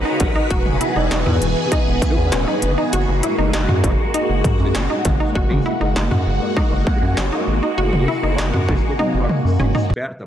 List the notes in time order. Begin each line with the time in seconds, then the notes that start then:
Already playing: G#3 D#4 F#4 A#4 B4
0.05 D#4
0.20 A#1, kick, closed hi-hat
0.36 D#4
0.51 E1 E3 B3 F#4 G#4, kick, closed hi-hat
0.66 E1, mid tom
0.81 E4, closed hi-hat
0.96 E1 D#4
1.11 E1 D#4, snare, closed hi-hat
1.26 E2 E4, mid tom
1.41 E1, closed hi-hat
1.72 D#4, kick, closed hi-hat
1.87 E1
2.02 kick, closed hi-hat
2.17 E2
2.32 E1 C#4, snare, closed hi-hat
2.48 D#4
2.62 F#1, closed hi-hat
2.78 D#4
2.93 F#1 G#3 A#3 F#4, closed hi-hat
3.08 F#1
3.23 E4, closed hi-hat
3.38 F#1 D#4
3.53 F#1 D#4, snare, closed hi-hat
3.68 F#2 F#4, mid tom
3.84 F#1, kick, closed hi-hat
4.14 D#4, closed hi-hat
4.29 F#1
4.44 kick, closed hi-hat, mid tom
4.60 F#2
4.75 F#1 C#4, snare, closed hi-hat
4.90 D#4
5.05 G#1, kick, closed hi-hat, mid tom
5.20 D#4
5.35 F#1 G#3 A#3 F#4, kick
5.51 F#1, mid tom
5.66 E4
5.81 F#1 D#4
5.96 F#1 D#4, snare
6.11 F#2 F#4, mid tom
6.26 F#1
6.57 D#4, kick
6.72 F#1
6.87 kick
7.02 F#2
7.17 F#1 C#4, snare
7.32 D#4
7.47 G#1
7.63 D#4
7.78 F#1 F#4
7.93 F#1, mid tom
8.08 E4
8.23 F#1 D#4
8.38 F#1 D#4, snare
8.53 F#2 F#4, mid tom
8.69 F#1, kick
8.99 D#4, high tom
9.14 F#1
9.29 mid tom
9.45 F#2
9.60 F#1 C#4, mid tom
9.75 D#4, mid tom
9.90 G#1, floor tom